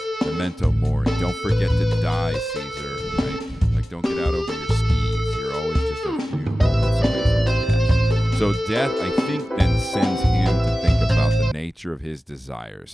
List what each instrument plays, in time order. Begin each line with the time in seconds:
Already playing: lead electric guitar A4
0.21 snare, closed hi-hat
0.42 snare, closed hi-hat
0.63 picked electric bass A1, kick, closed hi-hat
0.85 closed hi-hat
1.06 lead electric guitar A4, snare, closed hi-hat
1.28 closed hi-hat
1.49 picked electric bass A1, lead electric guitar B4, closed hi-hat
1.70 picked electric bass A1, kick, closed hi-hat
1.91 lead electric guitar B4, closed hi-hat
2.12 closed hi-hat
2.34 lead electric guitar C5, closed hi-hat
2.56 lead electric guitar A4, closed hi-hat
2.77 closed hi-hat
2.98 closed hi-hat
3.18 snare, closed hi-hat
3.40 snare, closed hi-hat
3.61 picked electric bass A1, kick, closed hi-hat
3.83 closed hi-hat
4.04 lead electric guitar G4, snare, closed hi-hat
4.25 kick, closed hi-hat
4.48 lead electric guitar A4, snare, closed hi-hat
4.69 picked electric bass A1, lead electric guitar A4, closed hi-hat
4.90 kick, closed hi-hat
5.12 closed hi-hat
5.33 closed hi-hat
5.54 closed hi-hat
5.75 kick, snare, closed hi-hat
5.97 closed hi-hat
6.18 snare
6.33 mid tom
6.46 floor tom
6.61 picked electric bass A1, grand piano C4 E4 G4 B4, lead electric guitar E5, kick, closed hi-hat
6.82 grand piano C4 E4 G4 B4, closed hi-hat
7.03 lead electric guitar D5, snare, closed hi-hat
7.14 grand piano C4 E4 G4 B4
7.25 picked electric bass A1, kick, closed hi-hat
7.47 grand piano C4 E4 G4 C5, lead electric guitar C5, closed hi-hat
7.69 picked electric bass A1, closed hi-hat
7.89 picked electric bass A1, lead electric guitar C5, kick, closed hi-hat
8.11 lead electric guitar A4, closed hi-hat
8.32 snare, closed hi-hat
8.53 closed hi-hat
8.75 grand piano C4 E4 G4 B4, closed hi-hat
8.96 closed hi-hat
9.18 snare, closed hi-hat
9.39 closed hi-hat
9.50 grand piano C4 E4 G4 B4
9.60 picked electric bass A1, lead electric guitar G5, kick, closed hi-hat
9.81 closed hi-hat
9.93 grand piano C4 E4 G4 B4
10.03 lead electric guitar F#5, snare, closed hi-hat
10.24 picked electric bass A1, kick, closed hi-hat
10.46 grand piano C4 E4 G4 B4, lead electric guitar E5, closed hi-hat
10.67 closed hi-hat
10.88 picked electric bass A1, lead electric guitar E5, kick, snare, closed hi-hat
11.09 picked electric bass A1, lead electric guitar C5, closed hi-hat
11.31 closed hi-hat